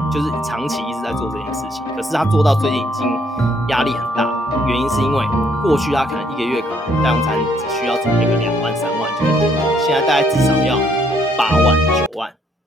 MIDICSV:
0, 0, Header, 1, 9, 480
1, 0, Start_track
1, 0, Key_signature, -3, "major"
1, 0, Tempo, 385604
1, 1363, Time_signature, 3, 2, 24, 8
1, 15014, End_track
2, 0, Start_track
2, 0, Title_t, "Glockenspiel"
2, 0, Program_c, 0, 9
2, 0, Note_on_c, 0, 84, 57
2, 373, Note_off_c, 0, 84, 0
2, 407, Note_on_c, 0, 82, 57
2, 852, Note_off_c, 0, 82, 0
2, 886, Note_on_c, 0, 79, 55
2, 1330, Note_off_c, 0, 79, 0
2, 1371, Note_on_c, 0, 87, 58
2, 1811, Note_off_c, 0, 87, 0
2, 1842, Note_on_c, 0, 79, 58
2, 2283, Note_off_c, 0, 79, 0
2, 2787, Note_on_c, 0, 86, 71
2, 3234, Note_off_c, 0, 86, 0
2, 3276, Note_on_c, 0, 84, 61
2, 3718, Note_off_c, 0, 84, 0
2, 3758, Note_on_c, 0, 80, 75
2, 4198, Note_off_c, 0, 80, 0
2, 4222, Note_on_c, 0, 89, 81
2, 4670, Note_off_c, 0, 89, 0
2, 4711, Note_on_c, 0, 86, 84
2, 5155, Note_off_c, 0, 86, 0
2, 5179, Note_on_c, 0, 82, 73
2, 5630, Note_off_c, 0, 82, 0
2, 5664, Note_on_c, 0, 84, 76
2, 6003, Note_off_c, 0, 84, 0
2, 6024, Note_on_c, 0, 86, 62
2, 6129, Note_on_c, 0, 84, 66
2, 6139, Note_off_c, 0, 86, 0
2, 6477, Note_off_c, 0, 84, 0
2, 6516, Note_on_c, 0, 82, 58
2, 6628, Note_off_c, 0, 82, 0
2, 6642, Note_on_c, 0, 80, 61
2, 6865, Note_off_c, 0, 80, 0
2, 6888, Note_on_c, 0, 89, 56
2, 7111, Note_off_c, 0, 89, 0
2, 7137, Note_on_c, 0, 79, 48
2, 8302, Note_off_c, 0, 79, 0
2, 15014, End_track
3, 0, Start_track
3, 0, Title_t, "Flute"
3, 0, Program_c, 1, 73
3, 8093, Note_on_c, 1, 82, 59
3, 8168, Note_off_c, 1, 82, 0
3, 8343, Note_on_c, 1, 87, 51
3, 8418, Note_off_c, 1, 87, 0
3, 8588, Note_on_c, 1, 84, 80
3, 9085, Note_on_c, 1, 82, 64
3, 9104, Note_off_c, 1, 84, 0
3, 9464, Note_on_c, 1, 80, 51
3, 9483, Note_off_c, 1, 82, 0
3, 9539, Note_on_c, 1, 79, 70
3, 9558, Note_off_c, 1, 80, 0
3, 10015, Note_off_c, 1, 79, 0
3, 10023, Note_on_c, 1, 77, 73
3, 10097, Note_off_c, 1, 77, 0
3, 10282, Note_on_c, 1, 79, 60
3, 10512, Note_off_c, 1, 79, 0
3, 10520, Note_on_c, 1, 80, 69
3, 10987, Note_on_c, 1, 82, 80
3, 11006, Note_off_c, 1, 80, 0
3, 11224, Note_on_c, 1, 86, 76
3, 11242, Note_off_c, 1, 82, 0
3, 11460, Note_on_c, 1, 84, 90
3, 11479, Note_off_c, 1, 86, 0
3, 11689, Note_off_c, 1, 84, 0
3, 11696, Note_on_c, 1, 80, 61
3, 11771, Note_off_c, 1, 80, 0
3, 11944, Note_on_c, 1, 82, 79
3, 12412, Note_off_c, 1, 82, 0
3, 12423, Note_on_c, 1, 79, 84
3, 12887, Note_off_c, 1, 79, 0
3, 12894, Note_on_c, 1, 75, 88
3, 13364, Note_off_c, 1, 75, 0
3, 13375, Note_on_c, 1, 79, 75
3, 13844, Note_off_c, 1, 79, 0
3, 14306, Note_on_c, 1, 87, 96
3, 14763, Note_off_c, 1, 87, 0
3, 14793, Note_on_c, 1, 85, 89
3, 14868, Note_off_c, 1, 85, 0
3, 15014, End_track
4, 0, Start_track
4, 0, Title_t, "Violin section"
4, 0, Program_c, 2, 48
4, 422, Note_on_c, 2, 75, 42
4, 772, Note_off_c, 2, 75, 0
4, 898, Note_on_c, 2, 75, 44
4, 1247, Note_off_c, 2, 75, 0
4, 1854, Note_on_c, 2, 75, 46
4, 2201, Note_off_c, 2, 75, 0
4, 2337, Note_on_c, 2, 75, 50
4, 2680, Note_off_c, 2, 75, 0
4, 3297, Note_on_c, 2, 75, 60
4, 3641, Note_off_c, 2, 75, 0
4, 3760, Note_on_c, 2, 75, 55
4, 4110, Note_off_c, 2, 75, 0
4, 4714, Note_on_c, 2, 74, 60
4, 5067, Note_off_c, 2, 74, 0
4, 5201, Note_on_c, 2, 74, 52
4, 5552, Note_off_c, 2, 74, 0
4, 5644, Note_on_c, 2, 75, 57
4, 6015, Note_off_c, 2, 75, 0
4, 6147, Note_on_c, 2, 75, 52
4, 6509, Note_off_c, 2, 75, 0
4, 6621, Note_on_c, 2, 70, 45
4, 6990, Note_off_c, 2, 70, 0
4, 7615, Note_on_c, 2, 70, 42
4, 7977, Note_off_c, 2, 70, 0
4, 8100, Note_on_c, 2, 70, 37
4, 8464, Note_off_c, 2, 70, 0
4, 9060, Note_on_c, 2, 67, 51
4, 9424, Note_off_c, 2, 67, 0
4, 9560, Note_on_c, 2, 67, 43
4, 9913, Note_off_c, 2, 67, 0
4, 10512, Note_on_c, 2, 62, 51
4, 10868, Note_off_c, 2, 62, 0
4, 10985, Note_on_c, 2, 62, 53
4, 11343, Note_off_c, 2, 62, 0
4, 11923, Note_on_c, 2, 67, 57
4, 12288, Note_off_c, 2, 67, 0
4, 12410, Note_on_c, 2, 67, 56
4, 12770, Note_off_c, 2, 67, 0
4, 13361, Note_on_c, 2, 67, 63
4, 13724, Note_off_c, 2, 67, 0
4, 13844, Note_on_c, 2, 67, 59
4, 14205, Note_off_c, 2, 67, 0
4, 14827, Note_on_c, 2, 66, 68
4, 15014, Note_off_c, 2, 66, 0
4, 15014, End_track
5, 0, Start_track
5, 0, Title_t, "Viola section"
5, 0, Program_c, 3, 48
5, 412, Note_on_c, 3, 58, 42
5, 766, Note_off_c, 3, 58, 0
5, 883, Note_on_c, 3, 58, 47
5, 1239, Note_off_c, 3, 58, 0
5, 1862, Note_on_c, 3, 60, 48
5, 2206, Note_off_c, 3, 60, 0
5, 2328, Note_on_c, 3, 60, 50
5, 2676, Note_off_c, 3, 60, 0
5, 3274, Note_on_c, 3, 60, 51
5, 3629, Note_off_c, 3, 60, 0
5, 3766, Note_on_c, 3, 60, 55
5, 4113, Note_off_c, 3, 60, 0
5, 4719, Note_on_c, 3, 58, 55
5, 5070, Note_off_c, 3, 58, 0
5, 5191, Note_on_c, 3, 58, 53
5, 5547, Note_off_c, 3, 58, 0
5, 5687, Note_on_c, 3, 58, 52
5, 6038, Note_off_c, 3, 58, 0
5, 6162, Note_on_c, 3, 56, 49
5, 6517, Note_off_c, 3, 56, 0
5, 6650, Note_on_c, 3, 58, 43
5, 7005, Note_off_c, 3, 58, 0
5, 7629, Note_on_c, 3, 58, 38
5, 7984, Note_off_c, 3, 58, 0
5, 8116, Note_on_c, 3, 58, 34
5, 8121, Note_on_c, 3, 70, 44
5, 8339, Note_off_c, 3, 70, 0
5, 8360, Note_on_c, 3, 75, 44
5, 8472, Note_off_c, 3, 58, 0
5, 8596, Note_off_c, 3, 75, 0
5, 8608, Note_on_c, 3, 72, 66
5, 9071, Note_off_c, 3, 72, 0
5, 9088, Note_on_c, 3, 70, 49
5, 9552, Note_off_c, 3, 70, 0
5, 9567, Note_on_c, 3, 67, 58
5, 10030, Note_off_c, 3, 67, 0
5, 10042, Note_on_c, 3, 65, 63
5, 10272, Note_off_c, 3, 65, 0
5, 10285, Note_on_c, 3, 67, 64
5, 10378, Note_off_c, 3, 67, 0
5, 10534, Note_on_c, 3, 68, 57
5, 10993, Note_off_c, 3, 68, 0
5, 10993, Note_on_c, 3, 70, 67
5, 11088, Note_off_c, 3, 70, 0
5, 11238, Note_on_c, 3, 74, 56
5, 11332, Note_off_c, 3, 74, 0
5, 11484, Note_on_c, 3, 72, 67
5, 11576, Note_off_c, 3, 72, 0
5, 11712, Note_on_c, 3, 68, 68
5, 11806, Note_off_c, 3, 68, 0
5, 11945, Note_on_c, 3, 70, 69
5, 12413, Note_off_c, 3, 70, 0
5, 12417, Note_on_c, 3, 67, 72
5, 12880, Note_on_c, 3, 63, 63
5, 12897, Note_off_c, 3, 67, 0
5, 13357, Note_off_c, 3, 63, 0
5, 13362, Note_on_c, 3, 67, 61
5, 13838, Note_off_c, 3, 67, 0
5, 14328, Note_on_c, 3, 75, 76
5, 14775, Note_off_c, 3, 75, 0
5, 14805, Note_on_c, 3, 73, 78
5, 15014, Note_off_c, 3, 73, 0
5, 15014, End_track
6, 0, Start_track
6, 0, Title_t, "Violin section"
6, 0, Program_c, 4, 48
6, 423, Note_on_c, 4, 67, 43
6, 772, Note_off_c, 4, 67, 0
6, 897, Note_on_c, 4, 67, 45
6, 1247, Note_off_c, 4, 67, 0
6, 1841, Note_on_c, 4, 67, 45
6, 2194, Note_off_c, 4, 67, 0
6, 2317, Note_on_c, 4, 67, 53
6, 2670, Note_off_c, 4, 67, 0
6, 3282, Note_on_c, 4, 65, 56
6, 3633, Note_off_c, 4, 65, 0
6, 3750, Note_on_c, 4, 65, 57
6, 4105, Note_off_c, 4, 65, 0
6, 4700, Note_on_c, 4, 65, 56
6, 5060, Note_off_c, 4, 65, 0
6, 5193, Note_on_c, 4, 65, 61
6, 5548, Note_off_c, 4, 65, 0
6, 5671, Note_on_c, 4, 63, 58
6, 6029, Note_off_c, 4, 63, 0
6, 6149, Note_on_c, 4, 65, 49
6, 6510, Note_off_c, 4, 65, 0
6, 6634, Note_on_c, 4, 65, 53
6, 6997, Note_off_c, 4, 65, 0
6, 7610, Note_on_c, 4, 63, 47
6, 7709, Note_off_c, 4, 63, 0
6, 7864, Note_on_c, 4, 62, 37
6, 7960, Note_off_c, 4, 62, 0
6, 8116, Note_on_c, 4, 63, 49
6, 8211, Note_off_c, 4, 63, 0
6, 8340, Note_on_c, 4, 65, 39
6, 8438, Note_off_c, 4, 65, 0
6, 9067, Note_on_c, 4, 70, 49
6, 9517, Note_off_c, 4, 70, 0
6, 9532, Note_on_c, 4, 75, 57
6, 10022, Note_off_c, 4, 75, 0
6, 10028, Note_on_c, 4, 74, 65
6, 10970, Note_off_c, 4, 74, 0
6, 10993, Note_on_c, 4, 74, 62
6, 11460, Note_off_c, 4, 74, 0
6, 11464, Note_on_c, 4, 75, 69
6, 11933, Note_off_c, 4, 75, 0
6, 11951, Note_on_c, 4, 77, 64
6, 12425, Note_off_c, 4, 77, 0
6, 12427, Note_on_c, 4, 75, 72
6, 12888, Note_on_c, 4, 79, 78
6, 12892, Note_off_c, 4, 75, 0
6, 13361, Note_off_c, 4, 79, 0
6, 13369, Note_on_c, 4, 77, 67
6, 13841, Note_off_c, 4, 77, 0
6, 13848, Note_on_c, 4, 75, 77
6, 14789, Note_off_c, 4, 75, 0
6, 14802, Note_on_c, 4, 80, 70
6, 15014, Note_off_c, 4, 80, 0
6, 15014, End_track
7, 0, Start_track
7, 0, Title_t, "Cello section"
7, 0, Program_c, 5, 48
7, 0, Note_on_c, 5, 51, 54
7, 305, Note_off_c, 5, 51, 0
7, 1362, Note_on_c, 5, 48, 55
7, 1740, Note_off_c, 5, 48, 0
7, 2788, Note_on_c, 5, 44, 61
7, 3167, Note_off_c, 5, 44, 0
7, 4223, Note_on_c, 5, 46, 65
7, 4603, Note_off_c, 5, 46, 0
7, 5663, Note_on_c, 5, 48, 65
7, 6047, Note_off_c, 5, 48, 0
7, 6157, Note_on_c, 5, 44, 60
7, 6537, Note_off_c, 5, 44, 0
7, 6629, Note_on_c, 5, 38, 54
7, 7017, Note_off_c, 5, 38, 0
7, 7122, Note_on_c, 5, 39, 46
7, 7510, Note_off_c, 5, 39, 0
7, 8594, Note_on_c, 5, 51, 60
7, 8973, Note_off_c, 5, 51, 0
7, 10035, Note_on_c, 5, 46, 65
7, 10413, Note_off_c, 5, 46, 0
7, 11465, Note_on_c, 5, 51, 66
7, 11843, Note_off_c, 5, 51, 0
7, 12886, Note_on_c, 5, 48, 76
7, 13269, Note_off_c, 5, 48, 0
7, 14315, Note_on_c, 5, 51, 74
7, 14702, Note_off_c, 5, 51, 0
7, 15014, End_track
8, 0, Start_track
8, 0, Title_t, "Tuba"
8, 0, Program_c, 6, 58
8, 8590, Note_on_c, 6, 39, 57
8, 8970, Note_off_c, 6, 39, 0
8, 10029, Note_on_c, 6, 34, 58
8, 10410, Note_off_c, 6, 34, 0
8, 11463, Note_on_c, 6, 39, 64
8, 11842, Note_off_c, 6, 39, 0
8, 12897, Note_on_c, 6, 36, 71
8, 13275, Note_off_c, 6, 36, 0
8, 14327, Note_on_c, 6, 39, 68
8, 14708, Note_off_c, 6, 39, 0
8, 15014, End_track
9, 0, Start_track
9, 0, Title_t, "Double bass section"
9, 0, Program_c, 7, 48
9, 0, Note_on_c, 7, 39, 45
9, 312, Note_off_c, 7, 39, 0
9, 1377, Note_on_c, 7, 36, 54
9, 1747, Note_off_c, 7, 36, 0
9, 2801, Note_on_c, 7, 32, 61
9, 3174, Note_off_c, 7, 32, 0
9, 4229, Note_on_c, 7, 34, 61
9, 4607, Note_off_c, 7, 34, 0
9, 5667, Note_on_c, 7, 36, 56
9, 6049, Note_off_c, 7, 36, 0
9, 6149, Note_on_c, 7, 32, 60
9, 6532, Note_off_c, 7, 32, 0
9, 6639, Note_on_c, 7, 38, 48
9, 7022, Note_off_c, 7, 38, 0
9, 7131, Note_on_c, 7, 39, 46
9, 7514, Note_off_c, 7, 39, 0
9, 8587, Note_on_c, 7, 39, 58
9, 8969, Note_off_c, 7, 39, 0
9, 10036, Note_on_c, 7, 34, 60
9, 10413, Note_off_c, 7, 34, 0
9, 11457, Note_on_c, 7, 39, 63
9, 11839, Note_off_c, 7, 39, 0
9, 12894, Note_on_c, 7, 36, 71
9, 13273, Note_off_c, 7, 36, 0
9, 14328, Note_on_c, 7, 39, 70
9, 14709, Note_off_c, 7, 39, 0
9, 15014, End_track
0, 0, End_of_file